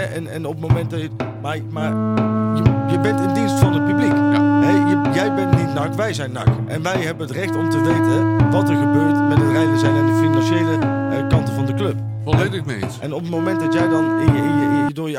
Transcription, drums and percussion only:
0.70 frame drum medium
1.20 frame drum soft
2.17 frame drum medium
2.66 frame drum medium
3.62 frame drum medium
4.11 frame drum soft
5.05 frame drum medium
5.53 frame drum medium
6.47 frame drum medium
6.95 frame drum medium
7.90 frame drum medium
8.40 frame drum medium
9.37 frame drum medium
9.85 frame drum soft
10.82 frame drum medium
11.33 frame drum medium
12.33 frame drum medium
12.83 frame drum soft
13.79 frame drum soft
14.28 frame drum medium

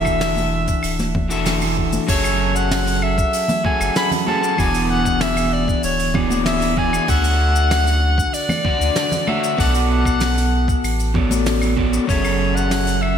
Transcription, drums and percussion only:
0.05 kick medium
0.05 open hi-hat soft
0.05 cabasa medium
0.05 claves medium
0.21 snare loud
0.21 open hi-hat medium
0.21 cabasa medium
0.37 open hi-hat medium
0.37 high conga medium
0.37 cabasa soft
0.67 kick loud
0.67 open hi-hat soft
0.67 cabasa medium
0.83 open hi-hat medium
0.83 cabasa medium
0.83 claves medium
0.99 snare soft
0.99 open hi-hat medium
0.99 high conga medium
0.99 cabasa soft
1.15 kick loud
1.15 low conga medium
1.30 open hi-hat soft
1.30 cabasa medium
1.45 snare medium
1.45 open hi-hat medium
1.45 high conga medium
1.45 cabasa medium
1.61 open hi-hat medium
1.61 cabasa soft
1.61 claves medium
1.77 kick medium
1.92 open hi-hat soft
1.92 high conga medium
1.92 cabasa medium
2.08 kick loud
2.08 open hi-hat medium
2.08 crash loud
2.08 cabasa medium
2.24 open hi-hat medium
2.24 cabasa medium
2.24 claves medium
2.56 cabasa medium
2.71 snare loud
2.71 open hi-hat medium
2.71 cabasa medium
2.87 open hi-hat medium
2.87 cabasa medium
3.02 claves medium
3.18 kick loud
3.18 cabasa medium
3.33 open hi-hat medium
3.33 cabasa medium
3.48 open hi-hat medium
3.48 high conga loud
3.48 low conga medium
3.48 cabasa medium
3.65 kick loud
3.80 open hi-hat soft
3.80 cabasa medium
3.80 claves medium
3.96 snare loud
3.96 open hi-hat medium
3.96 cabasa medium
4.11 open hi-hat medium
4.11 low conga medium
4.11 cabasa soft
4.28 high conga medium
4.44 cabasa medium
4.58 kick loud
4.58 open hi-hat medium
4.58 cabasa medium
4.58 claves medium
4.74 open hi-hat medium
4.74 cabasa soft
5.05 kick medium
5.05 cabasa medium
5.21 snare loud
5.21 open hi-hat medium
5.21 cabasa medium
5.37 open hi-hat medium
5.37 cabasa medium
5.37 claves medium
5.68 kick loud
5.68 cabasa medium
5.83 open hi-hat medium
5.83 cabasa medium
5.99 open hi-hat medium
5.99 cabasa soft
6.14 kick loud
6.14 low conga medium
6.14 claves medium
6.30 open hi-hat soft
6.30 high conga medium
6.30 cabasa medium
6.46 snare loud
6.46 open hi-hat medium
6.46 cabasa medium
6.62 open hi-hat medium
6.62 cabasa medium
6.77 kick medium
6.93 cabasa medium
6.93 claves medium
7.08 kick loud
7.08 open hi-hat medium
7.08 cabasa medium
7.24 open hi-hat medium
7.24 cabasa medium
7.56 cabasa medium
7.71 snare loud
7.71 open hi-hat medium
7.71 cabasa medium
7.71 claves medium
7.87 open hi-hat medium
7.87 cabasa medium
8.18 kick loud
8.18 cabasa medium
8.34 open hi-hat medium
8.34 cabasa medium
8.49 open hi-hat medium
8.49 high conga medium
8.49 low conga loud
8.49 cabasa soft
8.49 claves medium
8.65 kick loud
8.81 open hi-hat soft
8.81 cabasa medium
8.96 snare loud
8.96 open hi-hat medium
8.96 cabasa medium
9.12 open hi-hat medium
9.12 low conga medium
9.12 cabasa medium
9.27 high conga loud
9.27 claves medium
9.44 cabasa medium
9.59 kick loud
9.59 open hi-hat medium
9.59 cabasa medium
9.74 open hi-hat medium
9.74 cabasa medium
10.05 kick medium
10.05 cabasa medium
10.05 claves medium
10.20 snare loud
10.20 open hi-hat medium
10.20 cabasa medium
10.38 open hi-hat medium
10.38 cabasa soft
10.68 kick loud
10.68 cabasa medium
10.84 open hi-hat medium
10.84 cabasa medium
10.84 claves medium
10.99 open hi-hat medium
10.99 cabasa medium
11.15 kick loud
11.15 low conga medium
11.31 open hi-hat soft
11.31 high conga medium
11.31 cabasa medium
11.46 snare loud
11.46 open hi-hat medium
11.46 cabasa medium
11.62 open hi-hat medium
11.62 cabasa soft
11.62 claves medium
11.78 kick medium
11.94 cabasa medium
12.09 kick loud
12.09 open hi-hat medium
12.09 cabasa medium
12.24 open hi-hat medium
12.24 cabasa soft
12.24 claves medium
12.57 cabasa medium
12.71 snare medium
12.71 open hi-hat medium
12.71 cabasa medium
12.87 open hi-hat medium
12.87 cabasa soft
13.03 claves medium

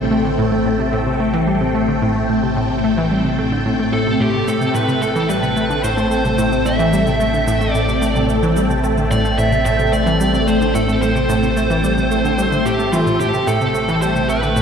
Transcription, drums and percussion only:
4.48 cabasa medium
4.61 cabasa soft
4.75 cabasa medium
4.89 cabasa soft
5.02 cabasa medium
5.16 cabasa soft
5.30 high conga soft
5.30 cabasa medium
5.43 cabasa soft
5.57 cabasa medium
5.70 cabasa soft
5.84 cabasa medium
5.98 cabasa soft
6.11 cabasa medium
6.25 high conga soft
6.25 cabasa soft
6.38 cabasa medium
6.52 cabasa soft
6.66 cabasa medium
6.79 cabasa soft
6.93 cabasa medium
7.07 cabasa soft
7.20 high conga soft
7.20 cabasa medium
7.34 cabasa soft
7.48 cabasa medium
7.61 cabasa soft
7.75 cabasa medium
7.89 cabasa soft
8.02 cabasa medium
8.16 high conga soft
8.16 cabasa soft
8.29 cabasa medium
8.43 cabasa soft
8.57 cabasa medium
8.70 cabasa soft
8.84 cabasa medium
8.98 cabasa soft
9.11 high conga soft
9.11 cabasa medium
9.25 cabasa soft
9.39 cabasa medium
9.52 cabasa soft
9.66 cabasa medium
9.79 cabasa soft
9.93 cabasa medium
10.07 high conga soft
10.07 cabasa soft
10.21 cabasa medium
10.34 cabasa soft
10.48 cabasa medium
10.61 cabasa soft
10.75 cabasa medium
10.89 cabasa soft
11.02 high conga soft
11.02 cabasa medium
11.16 cabasa soft
11.30 cabasa medium
11.43 cabasa soft
11.57 cabasa medium
11.70 cabasa soft
11.84 cabasa medium
11.98 high conga soft
11.98 cabasa soft
12.11 cabasa medium
12.25 cabasa soft
12.39 cabasa medium
12.52 cabasa soft
12.66 cabasa medium
12.79 cabasa soft
12.93 high conga soft
12.93 cabasa medium
13.07 cabasa soft
13.20 cabasa medium
13.34 cabasa soft
13.48 cabasa medium
13.61 cabasa soft
13.75 cabasa medium
13.88 cabasa soft
14.02 high conga soft
14.02 cabasa medium
14.16 cabasa soft
14.29 cabasa medium
14.43 cabasa soft
14.56 cabasa medium

